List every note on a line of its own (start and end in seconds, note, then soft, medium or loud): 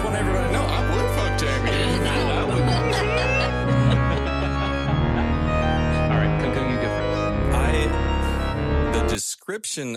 0.04 2.41 G1 medium
0.04 2.41 G2 medium
0.19 0.33 D3 medium
0.35 0.48 B3 medium
0.49 0.63 D4 medium
0.65 0.78 D5 medium
0.80 0.93 G5 medium
0.94 1.08 B4 medium
1.09 1.23 D5 medium
1.24 1.38 G5 medium
1.39 1.53 D5 medium
1.54 1.68 D4 medium
1.68 1.82 D3 medium
1.84 1.98 B3 medium
1.99 2.13 D3 medium
2.15 2.28 B3 medium
2.29 2.42 D3 medium
2.44 3.62 B1 medium
2.44 3.62 B2 medium
2.60 2.73 B3 medium
2.75 2.88 D#4 medium
2.90 3.04 G#4 medium
3.05 3.19 D#5 medium
3.21 3.34 G#5 medium
3.35 3.48 D#5 medium
3.50 3.63 G#5 medium
3.64 4.83 C#2 medium
3.64 4.83 C#3 medium
3.80 3.94 G#3 medium
3.96 4.10 C#4 medium
4.11 4.25 G#4 medium
4.26 4.40 E5 medium
4.41 4.55 G#5 medium
4.56 4.70 C#5 medium
4.72 4.85 G#5 medium
4.87 6.05 D#1 medium
4.87 6.05 D#2 medium
5.01 5.15 A#2 medium
5.17 5.31 A#3 medium
5.32 5.46 D#4 medium
5.46 5.60 D#5 medium
5.61 5.76 G5 medium
5.77 5.91 A#4 medium
5.92 6.06 D#5 medium
6.08 7.27 G#1 medium
6.08 7.27 G#2 medium
6.23 6.37 D#3 medium
6.38 6.52 B3 medium
6.54 6.68 D#4 medium
6.69 6.83 D#5 medium
6.84 6.98 G#5 medium
7.00 7.14 B4 medium
7.15 7.28 D#5 medium
7.31 8.49 C#1 medium
7.31 8.49 C#2 medium
7.47 7.60 C#3 medium
7.61 7.75 A#3 medium
7.76 7.90 E4 medium
7.92 8.06 A#4 medium
8.08 8.21 A#5 medium
8.23 8.37 A#4 medium
8.39 8.51 E5 medium
8.53 9.15 D1 medium
8.53 9.15 D2 medium
8.68 8.82 D3 medium
8.85 8.98 A#3 medium
8.99 9.13 F4 medium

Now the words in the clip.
want everybody to know I would fuck Jamie. Mhm, I would. All right, Coco, you go first. I, the description